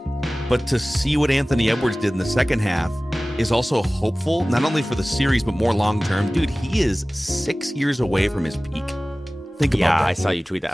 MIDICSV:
0, 0, Header, 1, 6, 480
1, 0, Start_track
1, 0, Key_signature, -5, "major"
1, 0, Tempo, 722892
1, 632, Time_signature, 4, 2, 24, 8
1, 6863, End_track
2, 0, Start_track
2, 0, Title_t, "Ambient pad"
2, 0, Program_c, 0, 92
2, 0, Note_on_c, 0, 68, 79
2, 0, Note_on_c, 0, 77, 74
2, 0, Note_on_c, 0, 82, 89
2, 613, Note_off_c, 0, 77, 0
2, 614, Note_off_c, 0, 68, 0
2, 614, Note_off_c, 0, 82, 0
2, 633, Note_on_c, 0, 84, 91
2, 634, Note_on_c, 0, 65, 79
2, 634, Note_on_c, 0, 75, 74
2, 2533, Note_off_c, 0, 84, 0
2, 2534, Note_off_c, 0, 65, 0
2, 2534, Note_off_c, 0, 75, 0
2, 2553, Note_on_c, 0, 68, 79
2, 2553, Note_on_c, 0, 77, 75
2, 2553, Note_on_c, 0, 82, 90
2, 4453, Note_off_c, 0, 68, 0
2, 4453, Note_off_c, 0, 77, 0
2, 4453, Note_off_c, 0, 82, 0
2, 4468, Note_on_c, 0, 84, 85
2, 4469, Note_on_c, 0, 65, 77
2, 4470, Note_on_c, 0, 75, 71
2, 6371, Note_off_c, 0, 65, 0
2, 6371, Note_off_c, 0, 84, 0
2, 6372, Note_off_c, 0, 75, 0
2, 6394, Note_on_c, 0, 82, 86
2, 6395, Note_on_c, 0, 68, 75
2, 6395, Note_on_c, 0, 77, 73
2, 6863, Note_off_c, 0, 68, 0
2, 6863, Note_off_c, 0, 77, 0
2, 6863, Note_off_c, 0, 82, 0
2, 6863, End_track
3, 0, Start_track
3, 0, Title_t, "FM electric piano"
3, 0, Program_c, 1, 5
3, 0, Note_on_c, 1, 56, 93
3, 0, Note_on_c, 1, 58, 86
3, 0, Note_on_c, 1, 61, 84
3, 0, Note_on_c, 1, 65, 105
3, 613, Note_off_c, 1, 56, 0
3, 617, Note_off_c, 1, 58, 0
3, 620, Note_off_c, 1, 61, 0
3, 623, Note_off_c, 1, 65, 0
3, 992, Note_on_c, 1, 56, 99
3, 996, Note_on_c, 1, 60, 90
3, 999, Note_on_c, 1, 63, 88
3, 1002, Note_on_c, 1, 65, 109
3, 1092, Note_off_c, 1, 56, 0
3, 1094, Note_off_c, 1, 60, 0
3, 1095, Note_off_c, 1, 63, 0
3, 1097, Note_off_c, 1, 65, 0
3, 1106, Note_on_c, 1, 56, 85
3, 1109, Note_on_c, 1, 60, 79
3, 1113, Note_on_c, 1, 63, 76
3, 1116, Note_on_c, 1, 65, 94
3, 1445, Note_off_c, 1, 56, 0
3, 1447, Note_off_c, 1, 60, 0
3, 1449, Note_off_c, 1, 63, 0
3, 1450, Note_off_c, 1, 65, 0
3, 1466, Note_on_c, 1, 56, 95
3, 1472, Note_on_c, 1, 60, 84
3, 1480, Note_on_c, 1, 63, 88
3, 1486, Note_on_c, 1, 65, 106
3, 2532, Note_off_c, 1, 56, 0
3, 2535, Note_off_c, 1, 60, 0
3, 2539, Note_off_c, 1, 63, 0
3, 2542, Note_off_c, 1, 65, 0
3, 2911, Note_on_c, 1, 56, 100
3, 2914, Note_on_c, 1, 58, 87
3, 2918, Note_on_c, 1, 61, 87
3, 2921, Note_on_c, 1, 66, 104
3, 3001, Note_off_c, 1, 56, 0
3, 3002, Note_off_c, 1, 58, 0
3, 3004, Note_off_c, 1, 61, 0
3, 3006, Note_off_c, 1, 66, 0
3, 3029, Note_on_c, 1, 56, 97
3, 3032, Note_on_c, 1, 58, 87
3, 3035, Note_on_c, 1, 61, 89
3, 3037, Note_on_c, 1, 65, 106
3, 3366, Note_off_c, 1, 56, 0
3, 3368, Note_off_c, 1, 58, 0
3, 3370, Note_off_c, 1, 61, 0
3, 3371, Note_off_c, 1, 65, 0
3, 3388, Note_on_c, 1, 56, 91
3, 3394, Note_on_c, 1, 58, 84
3, 3400, Note_on_c, 1, 61, 90
3, 3406, Note_on_c, 1, 65, 101
3, 4088, Note_off_c, 1, 56, 0
3, 4091, Note_off_c, 1, 58, 0
3, 4094, Note_off_c, 1, 61, 0
3, 4097, Note_off_c, 1, 65, 0
3, 4113, Note_on_c, 1, 56, 84
3, 4116, Note_on_c, 1, 58, 76
3, 4119, Note_on_c, 1, 61, 75
3, 4122, Note_on_c, 1, 65, 90
3, 4456, Note_off_c, 1, 56, 0
3, 4457, Note_off_c, 1, 58, 0
3, 4459, Note_off_c, 1, 61, 0
3, 4460, Note_off_c, 1, 65, 0
3, 4834, Note_on_c, 1, 56, 89
3, 4838, Note_on_c, 1, 60, 78
3, 4840, Note_on_c, 1, 63, 78
3, 4843, Note_on_c, 1, 65, 99
3, 4933, Note_off_c, 1, 56, 0
3, 4934, Note_off_c, 1, 60, 0
3, 4936, Note_off_c, 1, 63, 0
3, 4937, Note_off_c, 1, 65, 0
3, 4950, Note_on_c, 1, 56, 75
3, 4954, Note_on_c, 1, 60, 70
3, 4957, Note_on_c, 1, 63, 71
3, 4960, Note_on_c, 1, 65, 85
3, 5287, Note_off_c, 1, 56, 0
3, 5289, Note_off_c, 1, 60, 0
3, 5291, Note_off_c, 1, 63, 0
3, 5292, Note_off_c, 1, 65, 0
3, 5311, Note_on_c, 1, 56, 89
3, 5317, Note_on_c, 1, 72, 83
3, 5325, Note_on_c, 1, 63, 80
3, 5330, Note_on_c, 1, 65, 97
3, 6375, Note_off_c, 1, 56, 0
3, 6378, Note_off_c, 1, 72, 0
3, 6381, Note_off_c, 1, 63, 0
3, 6384, Note_off_c, 1, 65, 0
3, 6752, Note_on_c, 1, 56, 87
3, 6755, Note_on_c, 1, 58, 82
3, 6760, Note_on_c, 1, 61, 82
3, 6762, Note_on_c, 1, 66, 100
3, 6842, Note_off_c, 1, 56, 0
3, 6843, Note_off_c, 1, 58, 0
3, 6845, Note_off_c, 1, 61, 0
3, 6847, Note_off_c, 1, 66, 0
3, 6863, End_track
4, 0, Start_track
4, 0, Title_t, "Tenor saxophone"
4, 0, Program_c, 2, 66
4, 5432, Note_on_c, 2, 56, 88
4, 5722, Note_off_c, 2, 56, 0
4, 5796, Note_on_c, 2, 61, 86
4, 6082, Note_off_c, 2, 61, 0
4, 6632, Note_on_c, 2, 58, 83
4, 6713, Note_off_c, 2, 58, 0
4, 6761, Note_on_c, 2, 58, 69
4, 6832, Note_off_c, 2, 58, 0
4, 6863, End_track
5, 0, Start_track
5, 0, Title_t, "Fretless electric bass"
5, 0, Program_c, 3, 35
5, 37, Note_on_c, 3, 37, 96
5, 588, Note_off_c, 3, 37, 0
5, 630, Note_on_c, 3, 37, 98
5, 950, Note_off_c, 3, 37, 0
5, 997, Note_on_c, 3, 37, 101
5, 1085, Note_off_c, 3, 37, 0
5, 1479, Note_on_c, 3, 32, 79
5, 1565, Note_off_c, 3, 32, 0
5, 1832, Note_on_c, 3, 37, 80
5, 2390, Note_off_c, 3, 37, 0
5, 2551, Note_on_c, 3, 42, 100
5, 2870, Note_off_c, 3, 42, 0
5, 2918, Note_on_c, 3, 42, 101
5, 3005, Note_off_c, 3, 42, 0
5, 3399, Note_on_c, 3, 37, 83
5, 3753, Note_off_c, 3, 37, 0
5, 3753, Note_on_c, 3, 42, 86
5, 4189, Note_off_c, 3, 42, 0
5, 4232, Note_on_c, 3, 37, 102
5, 4361, Note_off_c, 3, 37, 0
5, 4361, Note_on_c, 3, 30, 89
5, 4446, Note_off_c, 3, 30, 0
5, 4472, Note_on_c, 3, 37, 93
5, 4791, Note_off_c, 3, 37, 0
5, 4839, Note_on_c, 3, 37, 92
5, 4925, Note_off_c, 3, 37, 0
5, 5317, Note_on_c, 3, 32, 75
5, 5405, Note_off_c, 3, 32, 0
5, 5671, Note_on_c, 3, 37, 74
5, 6230, Note_off_c, 3, 37, 0
5, 6391, Note_on_c, 3, 42, 92
5, 6710, Note_off_c, 3, 42, 0
5, 6757, Note_on_c, 3, 42, 92
5, 6844, Note_off_c, 3, 42, 0
5, 6863, End_track
6, 0, Start_track
6, 0, Title_t, "Drums"
6, 155, Note_on_c, 9, 38, 113
6, 155, Note_on_c, 9, 42, 72
6, 221, Note_off_c, 9, 38, 0
6, 221, Note_off_c, 9, 42, 0
6, 394, Note_on_c, 9, 42, 60
6, 461, Note_off_c, 9, 42, 0
6, 630, Note_on_c, 9, 36, 113
6, 634, Note_on_c, 9, 42, 76
6, 697, Note_off_c, 9, 36, 0
6, 700, Note_off_c, 9, 42, 0
6, 874, Note_on_c, 9, 42, 66
6, 940, Note_off_c, 9, 42, 0
6, 1114, Note_on_c, 9, 38, 108
6, 1114, Note_on_c, 9, 42, 76
6, 1181, Note_off_c, 9, 38, 0
6, 1181, Note_off_c, 9, 42, 0
6, 1354, Note_on_c, 9, 42, 63
6, 1420, Note_off_c, 9, 42, 0
6, 1590, Note_on_c, 9, 36, 109
6, 1595, Note_on_c, 9, 42, 75
6, 1657, Note_off_c, 9, 36, 0
6, 1661, Note_off_c, 9, 42, 0
6, 1833, Note_on_c, 9, 42, 60
6, 1900, Note_off_c, 9, 42, 0
6, 2074, Note_on_c, 9, 38, 111
6, 2074, Note_on_c, 9, 42, 75
6, 2140, Note_off_c, 9, 38, 0
6, 2140, Note_off_c, 9, 42, 0
6, 2314, Note_on_c, 9, 42, 61
6, 2380, Note_off_c, 9, 42, 0
6, 2551, Note_on_c, 9, 36, 117
6, 2553, Note_on_c, 9, 42, 78
6, 2617, Note_off_c, 9, 36, 0
6, 2619, Note_off_c, 9, 42, 0
6, 2792, Note_on_c, 9, 42, 66
6, 2859, Note_off_c, 9, 42, 0
6, 2920, Note_on_c, 9, 38, 35
6, 2987, Note_off_c, 9, 38, 0
6, 3032, Note_on_c, 9, 38, 116
6, 3032, Note_on_c, 9, 42, 81
6, 3099, Note_off_c, 9, 38, 0
6, 3099, Note_off_c, 9, 42, 0
6, 3271, Note_on_c, 9, 36, 59
6, 3273, Note_on_c, 9, 42, 66
6, 3338, Note_off_c, 9, 36, 0
6, 3339, Note_off_c, 9, 42, 0
6, 3512, Note_on_c, 9, 36, 112
6, 3514, Note_on_c, 9, 42, 79
6, 3578, Note_off_c, 9, 36, 0
6, 3581, Note_off_c, 9, 42, 0
6, 3753, Note_on_c, 9, 42, 61
6, 3753, Note_on_c, 9, 48, 59
6, 3820, Note_off_c, 9, 42, 0
6, 3820, Note_off_c, 9, 48, 0
6, 3880, Note_on_c, 9, 48, 56
6, 3947, Note_off_c, 9, 48, 0
6, 3993, Note_on_c, 9, 38, 114
6, 3993, Note_on_c, 9, 42, 78
6, 3993, Note_on_c, 9, 47, 78
6, 4060, Note_off_c, 9, 38, 0
6, 4060, Note_off_c, 9, 42, 0
6, 4060, Note_off_c, 9, 47, 0
6, 4119, Note_on_c, 9, 47, 74
6, 4186, Note_off_c, 9, 47, 0
6, 4232, Note_on_c, 9, 36, 57
6, 4232, Note_on_c, 9, 42, 62
6, 4232, Note_on_c, 9, 45, 91
6, 4298, Note_off_c, 9, 36, 0
6, 4299, Note_off_c, 9, 42, 0
6, 4299, Note_off_c, 9, 45, 0
6, 4358, Note_on_c, 9, 45, 91
6, 4425, Note_off_c, 9, 45, 0
6, 4472, Note_on_c, 9, 36, 111
6, 4472, Note_on_c, 9, 42, 75
6, 4538, Note_off_c, 9, 36, 0
6, 4538, Note_off_c, 9, 42, 0
6, 4711, Note_on_c, 9, 42, 66
6, 4778, Note_off_c, 9, 42, 0
6, 4952, Note_on_c, 9, 42, 75
6, 5019, Note_off_c, 9, 42, 0
6, 5191, Note_on_c, 9, 42, 65
6, 5258, Note_off_c, 9, 42, 0
6, 5432, Note_on_c, 9, 36, 106
6, 5432, Note_on_c, 9, 42, 76
6, 5498, Note_off_c, 9, 36, 0
6, 5498, Note_off_c, 9, 42, 0
6, 5670, Note_on_c, 9, 42, 62
6, 5737, Note_off_c, 9, 42, 0
6, 5910, Note_on_c, 9, 42, 74
6, 5977, Note_off_c, 9, 42, 0
6, 6152, Note_on_c, 9, 42, 63
6, 6219, Note_off_c, 9, 42, 0
6, 6390, Note_on_c, 9, 42, 77
6, 6391, Note_on_c, 9, 36, 115
6, 6456, Note_off_c, 9, 42, 0
6, 6457, Note_off_c, 9, 36, 0
6, 6630, Note_on_c, 9, 42, 66
6, 6697, Note_off_c, 9, 42, 0
6, 6863, End_track
0, 0, End_of_file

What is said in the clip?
But to see what Anthony Edwards did in the second half is also hopeful, not only for the series, but more long term. Dude, he is six years away from his peak. Think Yeah, about that. I saw you tweet that.